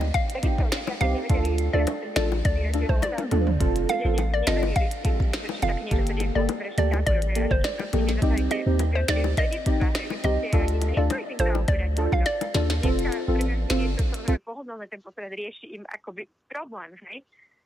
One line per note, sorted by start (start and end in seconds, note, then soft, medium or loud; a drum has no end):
0.00 0.11 D2 loud
0.00 high bongo medium
0.14 0.56 F5 loud
0.14 kick loud
0.14 closed hi-hat medium
0.30 closed hi-hat medium
0.43 0.61 C4 medium
0.43 0.61 D#4 medium
0.43 0.62 G4 medium
0.43 kick loud
0.43 closed hi-hat medium
0.58 kick loud
0.72 finger snap medium
0.72 cross-stick medium
0.72 snare loud
0.72 closed hi-hat medium
0.87 high bongo medium
1.01 1.14 C2 medium
1.01 1.19 C4 medium
1.01 1.19 D#4 medium
1.01 1.19 G4 medium
1.01 1.11 F5 medium
1.01 closed hi-hat medium
1.01 low bongo medium
1.29 1.69 D2 loud
1.29 1.70 D4 loud
1.29 1.70 F4 medium
1.29 1.70 A4 loud
1.29 kick loud
1.29 closed hi-hat medium
1.45 closed hi-hat medium
1.58 closed hi-hat medium
1.73 1.86 D2 loud
1.73 1.91 D4 medium
1.73 1.91 F4 medium
1.73 1.91 A4 medium
1.73 1.82 D5 medium
1.87 cross-stick medium
1.87 closed hi-hat medium
1.87 high bongo medium
2.16 2.42 A1 loud
2.16 2.34 D4 medium
2.16 2.34 F4 medium
2.16 2.35 A4 medium
2.16 2.26 D5 medium
2.16 finger snap medium
2.16 snare loud
2.16 closed hi-hat medium
2.16 low bongo medium
2.32 high bongo medium
2.45 2.84 D2 loud
2.45 2.55 D5 medium
2.45 kick loud
2.45 closed hi-hat medium
2.74 2.92 D4 medium
2.74 2.92 F4 medium
2.74 2.92 A4 medium
2.74 closed hi-hat medium
2.74 high bongo soft
2.89 3.01 C2 medium
2.89 2.98 C5 medium
2.89 kick loud
3.02 3.44 D5 medium
3.02 closed hi-hat medium
3.02 high tom medium
3.02 high bongo medium
3.18 closed hi-hat medium
3.18 mid tom medium
3.18 high bongo medium
3.31 3.57 D#2 medium
3.31 3.50 D4 medium
3.31 3.50 F4 medium
3.31 3.50 A4 medium
3.31 closed hi-hat medium
3.31 mid tom medium
3.31 low bongo medium
3.47 floor tom loud
3.60 3.86 F1 loud
3.60 4.01 C4 loud
3.60 4.01 F4 medium
3.60 4.01 A4 loud
3.60 kick loud
3.60 closed hi-hat medium
3.76 closed hi-hat medium
3.89 3.99 F5 medium
3.89 closed hi-hat medium
3.89 high bongo medium
4.04 4.42 A1 medium
4.04 4.21 C4 medium
4.04 4.22 F4 medium
4.04 4.22 A4 medium
4.18 closed hi-hat medium
4.18 high bongo medium
4.34 4.42 D5 medium
4.47 4.73 G1 medium
4.47 4.65 C4 medium
4.47 4.65 F4 medium
4.47 4.65 A4 medium
4.47 4.57 D#5 medium
4.47 finger snap medium
4.47 snare loud
4.47 closed hi-hat medium
4.47 low bongo medium
4.63 high bongo medium
4.76 5.17 F5 medium
4.76 kick loud
4.76 closed hi-hat medium
4.91 closed hi-hat medium
5.04 5.23 C4 medium
5.04 5.23 F4 medium
5.04 5.23 A4 medium
5.04 kick loud
5.04 closed hi-hat medium
5.20 kick loud
5.33 finger snap medium
5.33 cross-stick medium
5.33 snare loud
5.33 closed hi-hat medium
5.49 high bongo medium
5.62 5.76 F1 loud
5.62 5.81 C4 medium
5.62 5.81 F4 medium
5.62 5.81 A4 medium
5.62 5.72 F5 medium
5.62 closed hi-hat medium
5.62 low bongo medium
5.91 6.30 G1 loud
5.91 6.32 A#3 loud
5.91 6.32 G4 medium
5.91 6.32 A4 loud
5.91 kick loud
5.91 closed hi-hat medium
6.07 closed hi-hat medium
6.20 closed hi-hat medium
6.20 high bongo medium
6.35 6.47 G1 medium
6.35 6.52 A#3 medium
6.35 6.52 G4 medium
6.35 6.53 A4 medium
6.35 6.44 D5 medium
6.49 closed hi-hat medium
6.49 high bongo medium
6.78 7.03 D2 loud
6.78 6.96 A#3 medium
6.78 6.96 G4 medium
6.78 6.96 A4 medium
6.78 6.88 D5 medium
6.78 closed hi-hat medium
6.78 low bongo medium
6.93 high bongo medium
7.06 7.46 A1 medium
7.06 7.16 D5 medium
7.06 kick medium
7.06 closed hi-hat medium
7.22 closed hi-hat medium
7.35 7.54 A#3 medium
7.35 7.54 G4 medium
7.35 7.54 A4 medium
7.35 closed hi-hat medium
7.51 7.63 G1 medium
7.51 7.60 C5 medium
7.51 kick loud
7.64 8.06 D5 medium
7.64 finger snap medium
7.64 cross-stick medium
7.64 snare loud
7.64 closed hi-hat medium
7.79 high bongo medium
7.93 8.19 A#1 medium
7.93 8.11 A#3 medium
7.93 8.12 G4 medium
7.93 8.12 A4 medium
7.93 closed hi-hat medium
7.93 low bongo medium
8.09 snare medium
8.22 8.48 C2 medium
8.22 8.62 C4 loud
8.22 8.62 D#4 medium
8.22 8.63 G4 loud
8.22 kick loud
8.22 closed hi-hat medium
8.38 closed hi-hat medium
8.51 8.61 D#5 medium
8.51 closed hi-hat medium
8.51 high bongo medium
8.66 9.04 D#2 medium
8.66 8.83 C4 medium
8.66 8.83 D#4 medium
8.66 8.83 G4 medium
8.79 closed hi-hat medium
8.79 high bongo medium
8.95 9.04 C5 medium
9.08 9.34 D2 loud
9.08 9.27 C4 medium
9.08 9.27 D#4 medium
9.08 9.27 G4 medium
9.08 9.19 D5 medium
9.08 finger snap medium
9.08 snare loud
9.08 closed hi-hat medium
9.08 low bongo medium
9.24 high bongo medium
9.37 9.79 D#5 medium
9.37 kick loud
9.37 closed hi-hat medium
9.53 closed hi-hat medium
9.66 9.84 C4 medium
9.66 9.85 D#4 medium
9.66 9.85 G4 medium
9.66 kick loud
9.66 closed hi-hat medium
9.81 kick loud
9.95 finger snap medium
9.95 cross-stick medium
9.95 snare loud
9.95 closed hi-hat medium
10.10 high bongo medium
10.24 10.38 C2 medium
10.24 10.42 C4 medium
10.24 10.42 D#4 medium
10.24 10.42 G4 medium
10.24 10.34 D#5 medium
10.24 closed hi-hat medium
10.24 low bongo medium
10.53 10.92 D2 loud
10.53 10.93 D4 loud
10.53 10.93 F4 medium
10.53 10.93 A4 loud
10.53 kick loud
10.53 closed hi-hat medium
10.68 closed hi-hat medium
10.81 closed hi-hat medium
10.81 high bongo medium
10.97 11.09 D2 loud
10.97 11.14 D4 medium
10.97 11.14 F4 medium
10.97 11.14 A4 medium
10.97 11.06 D5 medium
11.10 cross-stick medium
11.10 closed hi-hat medium
11.10 high bongo medium
11.39 11.65 A1 loud
11.39 11.57 D4 medium
11.39 11.58 F4 medium
11.39 11.58 A4 medium
11.39 11.49 C5 medium
11.39 closed hi-hat medium
11.55 high bongo medium
11.68 12.07 D2 loud
11.68 11.78 D5 medium
11.68 kick loud
11.68 closed hi-hat medium
11.97 12.15 D4 medium
11.97 12.16 F4 medium
11.97 12.16 A4 medium
11.97 closed hi-hat medium
12.12 12.24 C2 medium
12.12 12.21 F5 medium
12.12 kick loud
12.26 12.67 D5 medium
12.26 snare medium
12.26 closed hi-hat medium
12.41 closed hi-hat medium
12.41 high bongo medium
12.54 12.80 D#2 medium
12.54 12.73 D4 medium
12.54 12.73 F4 medium
12.54 12.73 A4 medium
12.54 snare medium
12.54 closed hi-hat medium
12.54 low bongo medium
12.70 snare loud
12.83 13.09 F1 loud
12.83 13.24 C4 loud
12.83 13.24 F4 medium
12.83 13.24 A4 loud
12.83 kick loud
12.83 closed hi-hat medium
12.99 closed hi-hat medium
13.12 closed hi-hat medium
13.28 13.65 A1 medium
13.28 13.45 C4 medium
13.28 13.45 F4 medium
13.28 13.45 A4 medium
13.41 closed hi-hat medium
13.70 13.96 G1 medium
13.70 13.88 C4 medium
13.70 13.89 F4 medium
13.70 13.89 A4 medium
13.70 finger snap medium
13.70 snare loud
13.70 closed hi-hat medium
13.99 kick medium
13.99 closed hi-hat medium
14.14 closed hi-hat medium
14.28 14.38 C4 medium
14.28 14.38 F4 medium
14.28 14.38 A4 medium
14.28 kick loud
14.28 closed hi-hat medium